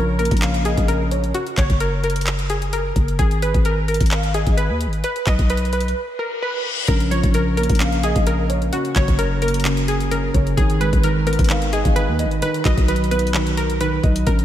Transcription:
Already playing: A#1 C#3 F3 A#4
0.19 A#3 A#4, closed hi-hat
0.25 closed hi-hat
0.31 A#1, kick, closed hi-hat
0.37 closed hi-hat
0.42 C#3 F5, clap, closed hi-hat
0.54 closed hi-hat
0.65 G#4 D#5, closed hi-hat
0.77 A#1, kick, closed hi-hat
0.88 C#3 A#4, closed hi-hat
1.11 C#5, closed hi-hat
1.24 closed hi-hat
1.34 F#4, closed hi-hat
1.47 closed hi-hat
1.57 F#1 C#5, kick, clap, closed hi-hat
1.70 F#1, kick, closed hi-hat
1.80 A#4, closed hi-hat
2.04 A#4, closed hi-hat, open hi-hat
2.10 closed hi-hat
2.16 closed hi-hat
2.21 closed hi-hat
2.27 clap, closed hi-hat
2.39 closed hi-hat
2.50 G#4, closed hi-hat
2.62 closed hi-hat
2.73 A#4, closed hi-hat
2.96 F#1, kick, closed hi-hat
3.08 closed hi-hat
3.19 G#1 G#4, kick, closed hi-hat
3.31 closed hi-hat
3.42 B4, closed hi-hat
3.54 G#1, kick, closed hi-hat
3.65 A#4, closed hi-hat
3.88 A#4, closed hi-hat
3.94 closed hi-hat
4.00 G#1, kick, closed hi-hat
4.06 closed hi-hat
4.11 F5, clap, closed hi-hat
4.23 closed hi-hat
4.34 G#4 D#5, closed hi-hat
4.47 G#1, kick, closed hi-hat
4.57 B4, closed hi-hat
4.70 D#2
4.81 closed hi-hat
4.87 G#1
4.93 closed hi-hat
5.04 B4, closed hi-hat
5.16 closed hi-hat
5.27 B1 D#5, kick, clap, closed hi-hat
5.39 B1, kick, closed hi-hat
5.50 B4, closed hi-hat
5.57 closed hi-hat
5.65 closed hi-hat
5.73 B4, closed hi-hat, open hi-hat
5.81 closed hi-hat
5.88 closed hi-hat
5.96 reverse cymbal
6.19 A#4
6.42 B4
6.88 A#1 C#3 A#4, kick, closed hi-hat
7.00 closed hi-hat
7.11 F3 C#5, closed hi-hat
7.23 A#1, kick, closed hi-hat
7.34 C#3 A#4, closed hi-hat
7.57 A#3 A#4, closed hi-hat
7.63 closed hi-hat
7.69 A#1, kick, closed hi-hat
7.75 closed hi-hat
7.80 C#3 F5, clap, closed hi-hat
7.92 closed hi-hat
8.03 G#4 D#5, closed hi-hat
8.16 A#1, kick, closed hi-hat
8.27 C#3 A#4, closed hi-hat
8.50 C#5, closed hi-hat
8.62 closed hi-hat
8.73 C#3 F#4, closed hi-hat
8.85 closed hi-hat
8.96 F#1 F#3 C#5, kick, clap, closed hi-hat
9.08 F#1, kick, closed hi-hat
9.19 C#3 A#4, closed hi-hat
9.42 A#3 A#4, closed hi-hat, open hi-hat
9.48 closed hi-hat
9.54 closed hi-hat
9.60 closed hi-hat
9.65 C#3, clap, closed hi-hat
9.77 closed hi-hat
9.88 G#4, closed hi-hat
10.00 closed hi-hat
10.11 C#3 A#4, closed hi-hat
10.34 F#1 C#5, kick, closed hi-hat
10.47 closed hi-hat
10.57 G#1 D#3 G#4, kick, closed hi-hat
10.70 closed hi-hat
10.80 G#3 B4, closed hi-hat
10.93 G#1, kick, closed hi-hat
11.04 D#3 A#4, closed hi-hat
11.27 B3 A#4, closed hi-hat
11.33 closed hi-hat
11.39 G#1, kick, closed hi-hat
11.44 closed hi-hat
11.50 D#3 F5, clap, closed hi-hat
11.62 closed hi-hat
11.73 G#4 D#5, closed hi-hat
11.85 G#1, kick, closed hi-hat
11.96 D#3 B4, closed hi-hat
12.08 D#2
12.19 D#5, closed hi-hat
12.25 G#1
12.31 closed hi-hat
12.42 D#3 B4, closed hi-hat
12.54 closed hi-hat
12.65 B1 F#3 D#5, kick, clap, closed hi-hat
12.78 B1, kick, closed hi-hat
12.88 D#3 B4, closed hi-hat
12.96 closed hi-hat
13.04 closed hi-hat
13.11 B3 B4, closed hi-hat, open hi-hat
13.19 closed hi-hat
13.27 closed hi-hat
13.34 D#3, clap, closed hi-hat
13.47 closed hi-hat
13.57 A#4, closed hi-hat
13.70 closed hi-hat
13.80 D#3 B4, closed hi-hat
14.03 B1 D#5, kick, closed hi-hat
14.16 closed hi-hat
14.27 A#1 C#3 A#4, kick, closed hi-hat
14.39 closed hi-hat

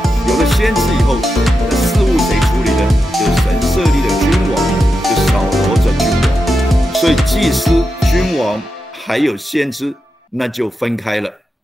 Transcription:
Already playing: D6
0.04 A#1 F3 A#3 F4 A4 D5 A5, kick, closed hi-hat, ride
0.16 A#3, closed hi-hat
0.28 A#3 F4 A4 D5, open hi-hat
0.40 A#1 D4, closed hi-hat
0.52 A#3 F4 A4 D5, kick, clap, closed hi-hat, ride
0.64 A#3, closed hi-hat
0.76 F1 A#3 F4 A4 D5 A5, open hi-hat
0.88 A#3, closed hi-hat
1.00 A#3 F4 A4 D5, kick, closed hi-hat, ride
1.12 A#1 A#3, closed hi-hat
1.23 D4 F5, open hi-hat
1.35 A#1 A#3 F4 A4 F5, closed hi-hat
1.47 C4, kick, clap, closed hi-hat, ride
1.59 A#3 F4 A4 D5, closed hi-hat
1.71 A#1 A#3 C4 F4 A4 D5, open hi-hat
1.83 F3, closed hi-hat
1.95 F1 F3 C4 E4 F4 A4 E5, kick, closed hi-hat, ride
2.07 C4, closed hi-hat
2.19 F3 C4 F4 A4 E5 A5, open hi-hat
2.31 F1 F4, closed hi-hat
2.42 F3 C4 F4 A4 E5, kick, clap, closed hi-hat, ride
2.54 F3, closed hi-hat
2.66 C2 C4 E4 F4 A4 E5, open hi-hat
2.78 closed hi-hat
2.90 C4 F4 A4 E5, kick, closed hi-hat, ride
3.02 F1, closed hi-hat
3.14 G5, open hi-hat
3.26 F1 C4 F4 A4 F5, clap, closed hi-hat
3.38 kick, clap, closed hi-hat, ride
3.50 C4 F4 A4 E5, closed hi-hat
3.61 F1 C4 F4 A4 E5, open hi-hat
3.74 closed hi-hat
3.85 G1 G3 D4 F4 G4 A#4 F5 A#5, kick, closed hi-hat, ride
3.97 G3, closed hi-hat
4.09 G3 D4 G4 A#4 F5, open hi-hat
4.21 G1 D4, closed hi-hat
4.33 G3 D4 G4 A#4 F5, kick, clap, closed hi-hat, ride
4.45 G3, closed hi-hat
4.57 F1 D4 E4 G4 A#4 F5 A#5, open hi-hat
4.69 G3, closed hi-hat
4.81 G3 D4 G4 A#4 F5, kick, closed hi-hat, ride
4.93 G1 G3, closed hi-hat
5.04 D4 G5, open hi-hat
5.16 G1 G3 D4 G4 A#4 G5, closed hi-hat
5.28 C4, kick, clap, closed hi-hat, ride
5.40 G3 D4 G4 A#4 F5, closed hi-hat
5.52 G1 C4 D4 G4 A#4 F5, open hi-hat
5.64 F3, closed hi-hat
5.76 F1 F3 C4 F4 A4 E5, kick, closed hi-hat, ride
5.88 D4, closed hi-hat
6.00 F3 C4 F4 A4 E5 F5, open hi-hat
6.12 F1 F4, closed hi-hat
6.23 F3 C4 F4 A4 E5, kick, clap, closed hi-hat, ride
6.35 F3, closed hi-hat
6.47 C2 C4 F4 A4 E5, open hi-hat
6.59 closed hi-hat
6.71 C4 F4 A4 E5, kick, closed hi-hat, ride
6.83 F1, closed hi-hat
6.95 E5, open hi-hat
7.07 F1 C4 F4 A4 E5, clap, closed hi-hat
7.19 kick, clap, closed hi-hat, ride
7.31 C4 F4 A4 F5, closed hi-hat
7.42 C2 C4 F4 A4 E5, open hi-hat
7.55 closed hi-hat
7.66 F1 C4 F4 A4 C5 E5 F5 A5, kick, snare
8.02 F1 C4 F4 A4 E5 F5, kick, crash

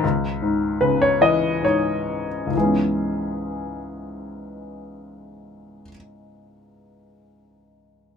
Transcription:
0.03 C#2
0.42 G#2
0.81 C#3 B4
1.02 C#5
1.21 E3 D#5
1.62 G#2 C#5
2.47 C#2 G#2
2.54 E3 G#3 G#4
2.60 B3 C#4

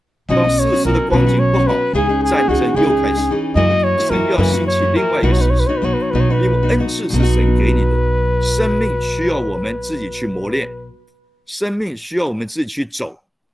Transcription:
0.29 B1 B2 D#3 F#3 B3 C#4 F#4 D#5
0.44 F#3 B3 C#4 F#4
0.59 C#5
0.72 F#3 B3 C#4 F#4
0.85 B1 F#3 B3 C#4 F#4 A#4
1.11 B1 B2 D#3 F#3 B3 C#4 F#4 B4
1.27 F#3 B3 C#4 F#4
1.39 C#5
1.54 F#3 B3 C#4 F#4
1.67 F#3 B3 C#4 F#4 B4
1.93 C#2 C#3 E3 C#4 D#4 G#4
2.09 C#4 D#4 G#4
2.23 G#4
2.36 C#4 D#4 G#4
2.48 C#2 E3 C#4 D#4 F#4 G#4
2.74 C#2 C#3 E3 C#4 D#4 G#4
2.88 C#4 D#4 G#4
3.16 C#4 D#4 G#4
3.31 E3 C#4 D#4 G#4
3.55 F#2 C#3 E3 A#3 E4 F#4 D#5
3.70 E3 A#3 E4 F#4
3.83 C#5
3.99 E3 A#3 E4 F#4
4.10 F#2 E3 A#3 E4 F#4 A#4
4.36 F#2 C#3 E3 A#3 E4 F#4 B4
4.53 E3 A#3 E4 F#4
4.67 C#5
4.81 E3 A#3 E4 F#4
4.96 E3 A#3 E4 F#4 A#4
5.22 B1 B2 F#3 B3 D#4 F#4 B4
5.32 C#5
5.38 B3 D#4 F#4 B4
5.50 C#5
5.59 B4
5.67 B3 D#4 F#4 C#5
5.77 B4
5.82 B1 F#3 B3 D#4 F#4 C#5
5.93 B4
6.02 C#5
6.11 B1 B4
6.15 B2 F#3 B3 D#4 F#4
6.20 C#5
6.30 B3 D#4 F#4 B4
6.63 B3 D#4 F#4
6.78 F#3 B3 D#4 F#4
7.09 B1 B2 F#3 B4
7.16 B3 D#4
7.23 F#4

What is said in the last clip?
当四世的光景不好，战争又开始。神要兴起另外一个事实。因为恩赐是神给你的，生命需要我们自己去磨练，生命需要我们自己去走。